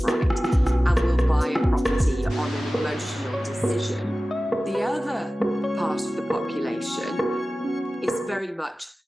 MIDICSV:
0, 0, Header, 1, 8, 480
1, 0, Start_track
1, 0, Tempo, 444444
1, 566, Time_signature, 4, 2, 24, 8
1, 9078, End_track
2, 0, Start_track
2, 0, Title_t, "Synth pluck"
2, 0, Program_c, 0, 84
2, 3601, Note_on_c, 0, 73, 84
2, 3927, Note_off_c, 0, 73, 0
2, 4653, Note_on_c, 0, 76, 84
2, 4905, Note_off_c, 0, 76, 0
2, 5127, Note_on_c, 0, 71, 88
2, 5382, Note_off_c, 0, 71, 0
2, 6088, Note_on_c, 0, 73, 84
2, 6186, Note_off_c, 0, 73, 0
2, 6241, Note_on_c, 0, 73, 73
2, 6295, Note_off_c, 0, 73, 0
2, 9078, End_track
3, 0, Start_track
3, 0, Title_t, "Synth texture"
3, 0, Program_c, 1, 99
3, 2483, Note_on_c, 1, 73, 79
3, 2488, Note_on_c, 1, 61, 80
3, 9078, Note_off_c, 1, 61, 0
3, 9078, Note_off_c, 1, 73, 0
3, 9078, End_track
4, 0, Start_track
4, 0, Title_t, "Analog synth pad"
4, 0, Program_c, 2, 89
4, 0, Note_on_c, 2, 64, 78
4, 0, Note_on_c, 2, 66, 82
4, 0, Note_on_c, 2, 71, 86
4, 565, Note_on_c, 2, 61, 74
4, 1348, Note_off_c, 2, 64, 0
4, 2487, Note_on_c, 2, 56, 86
4, 2876, Note_on_c, 2, 68, 74
4, 2886, Note_on_c, 2, 63, 74
4, 3267, Note_off_c, 2, 61, 0
4, 3267, Note_off_c, 2, 66, 0
4, 4402, Note_on_c, 2, 61, 84
4, 4406, Note_off_c, 2, 56, 0
4, 4837, Note_on_c, 2, 66, 74
4, 5183, Note_off_c, 2, 71, 0
4, 5187, Note_off_c, 2, 63, 0
4, 6321, Note_on_c, 2, 64, 91
4, 7106, Note_off_c, 2, 61, 0
4, 7107, Note_off_c, 2, 68, 0
4, 7223, Note_on_c, 2, 71, 71
4, 8247, Note_on_c, 2, 61, 89
4, 8989, Note_off_c, 2, 64, 0
4, 9078, Note_off_c, 2, 61, 0
4, 9078, Note_off_c, 2, 66, 0
4, 9078, Note_off_c, 2, 71, 0
4, 9078, End_track
5, 0, Start_track
5, 0, Title_t, "Synth keys"
5, 0, Program_c, 3, 88
5, 0, Control_c, 3, 64, 127
5, 0, Note_on_c, 3, 59, 73
5, 0, Note_on_c, 3, 64, 66
5, 0, Note_on_c, 3, 66, 81
5, 61, Note_off_c, 3, 59, 0
5, 61, Note_on_c, 3, 59, 78
5, 85, Note_off_c, 3, 64, 0
5, 85, Note_on_c, 3, 64, 72
5, 105, Note_off_c, 3, 66, 0
5, 105, Note_on_c, 3, 66, 88
5, 511, Note_off_c, 3, 59, 0
5, 524, Note_on_c, 3, 59, 73
5, 545, Note_off_c, 3, 64, 0
5, 555, Note_off_c, 3, 66, 0
5, 566, Note_on_c, 3, 61, 68
5, 580, Control_c, 3, 64, 0
5, 612, Note_on_c, 3, 66, 81
5, 769, Control_c, 3, 64, 127
5, 1728, Note_off_c, 3, 59, 0
5, 1742, Note_on_c, 3, 59, 90
5, 1749, Note_off_c, 3, 61, 0
5, 1767, Note_on_c, 3, 61, 81
5, 1772, Note_off_c, 3, 66, 0
5, 1786, Note_on_c, 3, 66, 100
5, 1875, Note_off_c, 3, 59, 0
5, 1887, Note_off_c, 3, 61, 0
5, 1897, Note_off_c, 3, 66, 0
5, 2441, Note_on_c, 3, 44, 66
5, 2474, Note_on_c, 3, 59, 58
5, 2500, Note_on_c, 3, 63, 59
5, 2502, Control_c, 3, 64, 0
5, 2527, Note_on_c, 3, 66, 72
5, 2702, Control_c, 3, 64, 127
5, 3883, Note_off_c, 3, 44, 0
5, 3899, Note_off_c, 3, 59, 0
5, 3903, Note_on_c, 3, 44, 72
5, 3913, Note_off_c, 3, 63, 0
5, 3918, Note_on_c, 3, 59, 64
5, 3926, Note_off_c, 3, 66, 0
5, 3930, Note_on_c, 3, 63, 62
5, 3947, Note_on_c, 3, 66, 75
5, 4365, Note_on_c, 3, 56, 63
5, 4374, Note_off_c, 3, 44, 0
5, 4382, Note_off_c, 3, 59, 0
5, 4387, Note_off_c, 3, 63, 0
5, 4396, Note_off_c, 3, 66, 0
5, 4408, Note_on_c, 3, 61, 57
5, 4420, Control_c, 3, 64, 0
5, 4452, Note_on_c, 3, 66, 72
5, 4629, Control_c, 3, 64, 127
5, 5805, Note_off_c, 3, 56, 0
5, 5827, Note_off_c, 3, 61, 0
5, 5830, Note_on_c, 3, 56, 68
5, 5848, Note_off_c, 3, 66, 0
5, 5854, Note_on_c, 3, 61, 66
5, 5874, Note_on_c, 3, 66, 78
5, 6289, Note_on_c, 3, 59, 64
5, 6298, Note_off_c, 3, 56, 0
5, 6309, Note_off_c, 3, 61, 0
5, 6319, Note_off_c, 3, 66, 0
5, 6330, Note_on_c, 3, 64, 60
5, 6340, Control_c, 3, 64, 0
5, 6373, Note_on_c, 3, 66, 72
5, 6522, Control_c, 3, 64, 127
5, 7727, Note_off_c, 3, 59, 0
5, 7747, Note_off_c, 3, 64, 0
5, 7749, Note_on_c, 3, 59, 72
5, 7769, Note_off_c, 3, 66, 0
5, 7772, Note_on_c, 3, 64, 64
5, 7794, Note_on_c, 3, 66, 81
5, 8195, Note_off_c, 3, 59, 0
5, 8208, Note_on_c, 3, 59, 66
5, 8229, Note_off_c, 3, 64, 0
5, 8239, Note_off_c, 3, 66, 0
5, 8251, Note_on_c, 3, 61, 62
5, 8258, Control_c, 3, 64, 0
5, 8294, Note_on_c, 3, 66, 71
5, 8446, Control_c, 3, 64, 127
5, 9078, Note_off_c, 3, 59, 0
5, 9078, Note_off_c, 3, 61, 0
5, 9078, Note_off_c, 3, 66, 0
5, 9078, End_track
6, 0, Start_track
6, 0, Title_t, "Sub bass"
6, 0, Program_c, 4, 38
6, 567, Note_on_c, 4, 35, 96
6, 1515, Note_off_c, 4, 35, 0
6, 1997, Note_on_c, 4, 30, 80
6, 2471, Note_off_c, 4, 30, 0
6, 9078, End_track
7, 0, Start_track
7, 0, Title_t, "Downlifter"
7, 0, Program_c, 5, 103
7, 2479, Note_on_c, 5, 60, 65
7, 6323, Note_off_c, 5, 60, 0
7, 9078, End_track
8, 0, Start_track
8, 0, Title_t, "Drums"
8, 86, Note_on_c, 9, 37, 96
8, 86, Note_on_c, 9, 82, 52
8, 194, Note_off_c, 9, 37, 0
8, 194, Note_off_c, 9, 82, 0
8, 242, Note_on_c, 9, 36, 96
8, 327, Note_on_c, 9, 37, 64
8, 350, Note_off_c, 9, 36, 0
8, 435, Note_off_c, 9, 37, 0
8, 479, Note_on_c, 9, 37, 65
8, 479, Note_on_c, 9, 82, 30
8, 565, Note_off_c, 9, 82, 0
8, 565, Note_on_c, 9, 82, 54
8, 569, Note_on_c, 9, 36, 110
8, 587, Note_off_c, 9, 37, 0
8, 673, Note_off_c, 9, 82, 0
8, 677, Note_off_c, 9, 36, 0
8, 719, Note_on_c, 9, 37, 56
8, 719, Note_on_c, 9, 82, 56
8, 827, Note_off_c, 9, 37, 0
8, 827, Note_off_c, 9, 82, 0
8, 962, Note_on_c, 9, 36, 58
8, 1045, Note_on_c, 9, 37, 93
8, 1045, Note_on_c, 9, 82, 54
8, 1070, Note_off_c, 9, 36, 0
8, 1153, Note_off_c, 9, 37, 0
8, 1153, Note_off_c, 9, 82, 0
8, 1282, Note_on_c, 9, 37, 58
8, 1282, Note_on_c, 9, 82, 31
8, 1390, Note_off_c, 9, 37, 0
8, 1390, Note_off_c, 9, 82, 0
8, 1523, Note_on_c, 9, 82, 55
8, 1631, Note_off_c, 9, 82, 0
8, 1679, Note_on_c, 9, 37, 70
8, 1768, Note_on_c, 9, 36, 101
8, 1787, Note_off_c, 9, 37, 0
8, 1876, Note_off_c, 9, 36, 0
8, 1918, Note_on_c, 9, 82, 54
8, 2003, Note_off_c, 9, 82, 0
8, 2003, Note_on_c, 9, 37, 97
8, 2003, Note_on_c, 9, 82, 53
8, 2111, Note_off_c, 9, 37, 0
8, 2111, Note_off_c, 9, 82, 0
8, 2161, Note_on_c, 9, 36, 104
8, 2269, Note_off_c, 9, 36, 0
8, 2401, Note_on_c, 9, 82, 30
8, 2509, Note_off_c, 9, 82, 0
8, 2963, Note_on_c, 9, 37, 88
8, 3071, Note_off_c, 9, 37, 0
8, 3925, Note_on_c, 9, 37, 86
8, 4033, Note_off_c, 9, 37, 0
8, 4884, Note_on_c, 9, 37, 91
8, 4992, Note_off_c, 9, 37, 0
8, 5847, Note_on_c, 9, 37, 94
8, 5955, Note_off_c, 9, 37, 0
8, 6807, Note_on_c, 9, 37, 92
8, 6915, Note_off_c, 9, 37, 0
8, 7768, Note_on_c, 9, 37, 95
8, 7876, Note_off_c, 9, 37, 0
8, 8727, Note_on_c, 9, 37, 96
8, 8835, Note_off_c, 9, 37, 0
8, 9078, End_track
0, 0, End_of_file